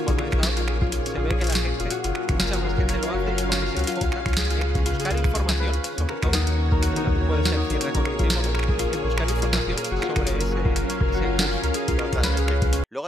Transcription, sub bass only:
0.08 0.15 A#1 loud
0.32 1.00 A#1 loud
1.17 1.73 A#1 medium
1.80 1.88 F1 medium
2.05 2.12 F#1 loud
2.29 2.96 F#1 medium
3.14 3.70 F#1 medium
3.77 3.84 C#2 medium
4.01 4.09 C#2 loud
4.26 4.93 C#2 loud
5.10 5.79 C#2 medium
5.98 6.06 D#2 loud
6.23 6.90 D#2 loud
7.07 7.64 D#2 medium
7.70 7.78 A#1 medium
7.95 8.02 A#1 loud
8.19 8.87 A#1 loud
9.04 9.60 A#1 medium
9.67 9.74 F1 medium
9.91 9.99 F#1 loud
10.16 10.83 F#1 loud
11.01 11.57 F#1 medium
11.64 11.71 C#2 medium
11.88 11.96 C#2 loud
12.13 12.80 C#2 loud

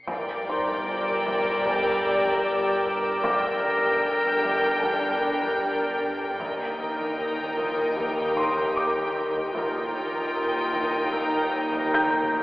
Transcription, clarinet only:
0.48 0.89 D#4 medium
0.87 1.66 F4 medium
1.65 3.23 G4 loud
3.24 4.84 A#4 loud
4.82 6.40 D4 medium
6.78 7.58 D#4 medium
7.57 7.96 F4 medium
7.97 9.55 G4 medium
9.54 11.13 F4 loud
11.12 12.42 D#4 loud

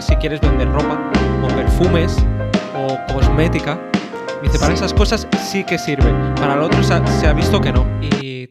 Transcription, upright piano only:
0.00 0.15 F3 medium
0.00 0.15 A#3 medium
0.00 0.16 C4 medium
0.00 0.17 D#4 medium
0.00 0.18 G4 medium
0.00 0.44 F5 medium
0.00 0.44 G5 medium
0.00 0.44 A#5 medium
0.10 0.41 D#5 medium
0.42 0.66 D#3 medium
0.42 0.67 A#3 medium
0.42 0.68 C4 medium
0.46 0.68 D4 medium
0.46 0.69 G4 medium
0.76 1.12 D#3 medium
0.76 1.11 A#3 medium
0.76 1.13 C4 medium
0.81 1.14 D4 medium
0.81 1.15 A#4 medium
1.11 1.41 G#3 medium
1.11 1.41 A#3 medium
1.11 1.42 C4 medium
1.16 1.43 E4 medium
1.16 1.44 G4 loud
1.46 1.81 G#3 medium
1.46 1.82 A#3 medium
1.46 1.83 C4 medium
1.50 1.84 E4 medium
1.50 1.84 G4 medium
1.81 2.94 F3 medium
1.81 2.95 G#3 medium
1.81 2.96 C4 medium
1.86 2.97 D#4 medium
1.86 2.97 G4 medium
2.39 2.53 C5 medium
2.54 2.72 D#5 medium
2.74 2.87 G5 medium
2.90 3.07 F5 medium
3.09 3.41 C5 medium
3.20 3.45 F3 medium
3.20 3.46 A#3 medium
3.20 3.46 C4 medium
3.25 3.47 D#4 medium
3.25 3.48 G#4 medium
4.12 4.26 A#4 medium
4.27 4.46 C5 medium
4.48 4.80 A#4 medium
4.60 5.73 F3 medium
4.60 5.74 A#3 medium
4.60 5.75 C4 medium
4.64 5.75 D#4 medium
4.64 5.76 G4 medium
5.33 5.64 G5 medium
5.67 5.99 F5 medium
5.99 6.24 D#3 medium
5.99 6.25 A#3 medium
5.99 6.25 C4 medium
6.03 6.26 D4 medium
6.03 6.27 G4 medium
6.34 6.70 D#3 medium
6.34 6.69 A#3 medium
6.34 6.70 C4 medium
6.39 6.72 D4 medium
6.39 6.73 G4 medium
6.69 6.99 G#3 medium
6.69 6.99 A#3 medium
6.69 7.00 C4 medium
6.73 7.01 E4 medium
6.73 7.02 G4 medium
7.04 7.40 G#3 medium
7.04 7.40 A#3 medium
7.04 7.40 C4 medium
7.08 7.42 E4 medium
7.08 7.42 G4 medium
7.38 8.21 F3 medium
7.38 7.47 G3 medium
7.38 8.21 C4 medium
7.43 8.21 G#3 medium
7.43 8.21 D#4 medium
7.43 8.21 G4 medium

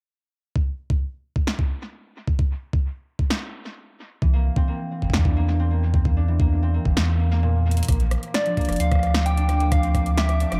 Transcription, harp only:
4.22 5.24 E3 medium
4.33 4.67 A#3 medium
4.56 5.59 C4 medium
4.68 5.36 A#3 medium
5.14 6.16 D4 medium
5.25 6.27 E3 medium
5.37 5.71 A#3 loud
5.59 6.62 C4 medium
5.71 6.39 A#3 medium
6.17 8.34 D4 medium
6.28 7.48 E3 medium
6.40 6.74 A#3 medium
6.63 8.80 C4 loud
6.74 7.19 A#3 medium
7.20 7.31 A#3 medium
7.31 7.65 A#3 medium
7.43 7.93 A#2 loud
7.66 7.77 A#3 medium
7.77 7.88 A#3 medium
7.89 8.57 A#3 medium
8.34 9.37 D4 medium
8.46 9.48 F3 medium
8.57 8.91 A#3 loud
8.80 9.83 C4 medium
8.92 9.60 A#3 medium
9.37 10.40 D4 medium
9.49 10.51 F3 medium
9.60 9.94 A#3 loud
9.83 10.59 C4 loud
9.95 10.59 A#3 medium
10.40 10.59 D4 medium
10.52 10.59 F3 medium

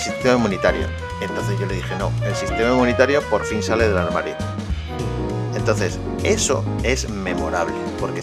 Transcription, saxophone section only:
0.09 0.37 C#5 loud
0.39 0.50 D#5 medium
0.51 0.69 D5 loud
0.70 0.99 C5 medium
1.01 1.86 B4 medium
2.22 2.31 D5 medium
2.34 2.50 C#5 loud
2.51 2.79 F5 loud
2.81 3.08 D#5 medium
3.11 3.22 C#5 loud
3.22 3.38 B4 medium
3.41 3.67 A#4 medium
3.70 3.97 C#5 medium
4.00 4.55 D#5 medium

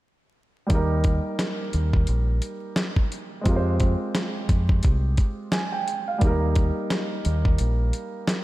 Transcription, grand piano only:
0.66 3.40 G3 medium
0.66 3.41 A#3 medium
0.71 3.42 D#4 medium
0.71 3.43 G4 medium
0.75 3.44 A#4 medium
3.41 6.16 G#3 medium
3.41 6.17 C4 medium
3.46 6.18 F4 medium
3.46 6.19 G4 medium
3.50 3.55 A#4 medium
3.56 6.23 C5 medium
5.52 5.71 G#5 medium
5.72 6.05 G5 medium
6.08 6.40 F5 medium
6.18 8.44 G3 medium
6.18 8.44 A#3 medium
6.23 8.44 D#4 medium
6.23 8.44 G4 medium
6.27 8.44 A#4 medium

